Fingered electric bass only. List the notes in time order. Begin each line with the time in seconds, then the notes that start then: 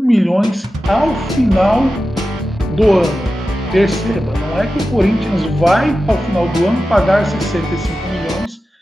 0.86 D1
1.31 D1
1.52 E1
1.97 D1
2.18 G1
2.40 D1
2.60 D1
2.82 D1
3.06 C2
3.26 B1
3.48 C2
3.71 A1
4.14 D1
4.36 G1
4.80 G1
5.02 A1
5.47 G1
5.68 C2
5.90 G1
6.11 B1
6.56 E2
6.98 D2
7.43 G1
7.85 D1
8.30 D1